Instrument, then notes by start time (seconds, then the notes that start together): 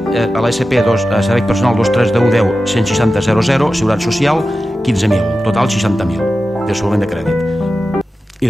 grand piano
Already playing: E2 G3 B3 D4 G4 B4
0.06 D4 G4
0.43 B3
0.77 G2 D5
1.13 G3
1.48 D4
1.83 G4 C5
2.19 D4 B4
2.55 B3
2.90 D2 A4
3.28 F3
3.66 E4
4.01 F4
4.36 E4 G4
4.74 A3
5.10 A2 D5
5.49 G3
5.85 E4
6.19 G4 C5
6.55 E4 G5 A5
6.61 E6
6.90 A3
7.26 E2 B4
7.60 G3
7.94 D4 G4